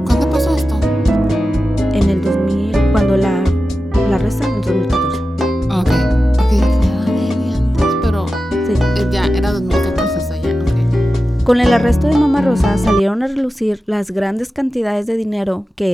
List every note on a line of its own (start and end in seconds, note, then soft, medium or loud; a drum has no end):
0.00 0.12 F#3 soft
0.00 0.11 C4 soft
0.00 0.11 E4 soft
0.00 0.11 E5 medium
0.10 0.78 C#2 loud
0.10 1.04 C#3 medium
0.10 0.78 E3 medium
0.10 0.79 E3 soft
0.10 0.78 B3 medium
0.10 0.79 B3 soft
0.10 0.79 D#4 medium
0.10 0.79 D#4 soft
0.10 kick medium
0.10 closed hi-hat medium
0.34 0.79 C#5 medium
0.34 closed hi-hat soft
0.57 cross-stick medium
0.57 closed hi-hat soft
0.81 1.04 G#1 medium
0.81 1.26 E3 medium
0.81 1.26 B3 medium
0.81 1.27 D#4 medium
0.81 1.06 D#5 medium
0.81 kick soft
0.81 closed hi-hat soft
1.05 1.28 G#1 medium
1.05 2.00 G#2 medium
1.05 1.28 E3 soft
1.05 1.28 B3 soft
1.05 1.28 D#4 soft
1.05 1.30 E5 medium
1.05 kick medium
1.05 closed hi-hat medium
1.29 1.74 E3 medium
1.29 1.74 B3 medium
1.29 1.75 D#4 medium
1.29 cross-stick medium
1.29 closed hi-hat soft
1.53 1.99 G#1 medium
1.53 closed hi-hat soft
1.77 2.70 C4 medium
1.77 2.70 D4 medium
1.77 2.71 G#4 medium
1.77 kick soft
1.77 closed hi-hat medium
2.01 2.70 E2 medium
2.01 2.96 E3 medium
2.01 kick medium
2.01 cross-stick medium
2.01 closed hi-hat medium
2.25 2.58 G#3 soft
2.25 2.58 C4 soft
2.25 2.58 D4 soft
2.25 2.71 C5 medium
2.25 closed hi-hat soft
2.50 closed hi-hat soft
2.73 2.96 B1 medium
2.73 3.19 C4 medium
2.73 3.19 D4 medium
2.73 3.19 G#4 medium
2.73 2.97 D5 medium
2.73 kick soft
2.73 closed hi-hat soft
2.97 3.20 B1 medium
2.97 3.14 D5 medium
2.97 kick medium
2.97 cross-stick medium
2.97 closed hi-hat medium
3.21 3.90 C4 medium
3.21 3.90 D4 medium
3.21 3.91 G#4 medium
3.21 closed hi-hat soft
3.45 3.91 E2 medium
3.45 cross-stick medium
3.45 closed hi-hat soft
3.70 kick soft
3.70 closed hi-hat soft
3.91 4.16 A1 medium
3.91 4.88 A3 soft
3.91 4.63 C4 medium
3.91 5.81 G4 medium
3.91 4.63 G4 medium
3.91 5.82 B5 soft
3.91 kick medium
3.91 crash medium
3.96 4.63 B4 medium
3.96 5.84 E5 medium
4.18 4.86 A1 medium
4.18 closed hi-hat soft
4.42 4.92 C5 medium
4.42 cross-stick medium
4.42 closed hi-hat soft
4.66 5.35 C4 medium
4.66 5.35 G4 medium
4.66 5.35 B4 medium
4.66 kick soft
4.66 closed hi-hat soft
4.90 5.58 E2 medium
4.90 5.84 E3 medium
4.90 5.40 D5 loud
4.90 kick medium
4.90 closed hi-hat soft
5.14 cross-stick medium
5.14 closed hi-hat soft
5.38 5.69 C4 medium
5.38 5.69 G4 medium
5.38 5.89 C5 loud
5.38 closed hi-hat soft
5.62 5.84 A1 medium
5.62 kick soft
5.62 closed hi-hat soft
5.83 6.09 B1 medium
5.83 6.80 B2 medium
5.83 6.34 A3 medium
5.83 6.34 C4 medium
5.83 6.34 D#4 medium
5.83 7.73 F#4 soft
5.83 7.74 A4 soft
5.83 kick medium
5.83 cross-stick medium
5.83 closed hi-hat soft
5.87 7.75 C4 soft
5.87 6.38 B4 medium
5.87 7.76 D#5 medium
6.11 6.79 B1 medium
6.11 closed hi-hat soft
6.34 closed hi-hat soft
6.39 6.61 A4 medium
6.58 7.03 A3 medium
6.58 7.03 C4 medium
6.58 7.03 D#4 medium
6.58 kick soft
6.58 closed hi-hat soft
6.62 7.29 C5 medium
6.82 7.51 F#2 medium
6.82 7.76 F#3 medium
6.82 kick medium
6.82 cross-stick medium
6.82 closed hi-hat soft
7.06 7.75 A3 medium
7.06 7.75 C4 medium
7.06 7.75 D#4 medium
7.06 closed hi-hat soft
7.30 cross-stick medium
7.30 closed hi-hat soft
7.54 7.77 B1 medium
7.54 kick soft
7.54 closed hi-hat soft
7.75 8.01 E2 medium
7.75 8.73 E3 medium
7.75 8.47 B3 medium
7.75 8.47 D4 medium
7.75 9.65 E4 soft
7.75 9.66 G4 soft
7.75 9.67 B4 soft
7.75 kick medium
7.75 closed hi-hat soft
7.79 8.47 G4 medium
7.79 9.68 D5 medium
7.79 8.25 D5 loud
8.03 8.71 E2 medium
8.03 closed hi-hat soft
8.27 cross-stick medium
8.27 closed hi-hat soft
8.33 8.75 B4 medium
8.51 9.19 B3 medium
8.51 9.19 D4 medium
8.51 9.20 G4 medium
8.51 kick soft
8.51 closed hi-hat soft
8.75 9.43 B1 medium
8.75 9.69 B2 medium
8.75 kick medium
8.75 closed hi-hat soft
8.81 9.46 B4 medium
8.99 cross-stick medium
8.99 closed hi-hat soft
9.23 9.54 B3 medium
9.23 9.54 D4 medium
9.23 9.54 G4 medium
9.23 closed hi-hat soft
9.47 9.70 E2 medium
9.47 kick soft
9.47 closed hi-hat soft
9.69 9.94 D#2 medium
9.69 10.65 D#3 soft
9.69 10.19 C#4 soft
9.69 11.59 F4 medium
9.69 10.19 F4 medium
9.69 11.59 G4 soft
9.69 10.20 G4 medium
9.69 11.61 A#4 soft
9.69 kick medium
9.69 cross-stick medium
9.69 closed hi-hat soft
9.73 9.97 C#5 medium
9.73 11.61 C#5 medium
9.95 10.64 D#2 medium
9.95 10.89 D#5 loud
9.95 closed hi-hat soft
10.19 closed hi-hat soft
10.43 10.88 C#4 medium
10.43 10.88 F4 medium
10.43 10.88 G4 medium
10.43 kick soft
10.43 closed hi-hat soft
10.67 11.36 A#1 medium
10.67 11.62 A#2 soft
10.67 kick medium
10.67 cross-stick medium
10.67 closed hi-hat soft
10.91 11.60 C#4 medium
10.91 11.60 F4 medium
10.91 11.61 G4 medium
10.91 closed hi-hat soft
11.14 cross-stick soft
11.14 closed hi-hat soft
11.39 11.62 D#2 medium
11.39 kick soft
11.39 closed hi-hat soft
11.62 11.86 D2 medium
11.62 12.58 D3 soft
11.62 12.12 F#3 medium
11.62 12.12 C#4 medium
11.62 13.00 E4 soft
11.62 13.00 F#4 soft
11.62 13.00 A4 soft
11.62 kick medium
11.62 closed hi-hat soft
11.66 12.13 E4 medium
11.66 12.15 C#5 medium
11.66 13.00 C#6 medium
11.88 12.56 D2 medium
11.88 closed hi-hat soft
12.12 12.63 A4 medium
12.12 cross-stick medium
12.12 closed hi-hat soft
12.36 13.00 F#3 medium
12.36 13.00 C#4 medium
12.36 13.00 E4 medium
12.36 kick soft
12.36 closed hi-hat soft
12.60 13.00 A1 medium
12.60 13.00 A2 soft
12.60 12.84 A4 medium
12.60 kick medium
12.60 closed hi-hat soft
12.84 13.00 D5 loud
12.84 cross-stick medium
12.84 closed hi-hat soft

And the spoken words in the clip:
¿Cuándo pasó esto? En el 2000, cuando la, la arrestan, en el 2014. Ok, porque tenía ADN antes, pero... Sí. Eh, ya, era 2014, o sea, ya, ok. Con el arresto de Mamá Rosa salieron a relucir las grandes cantidades de dinero que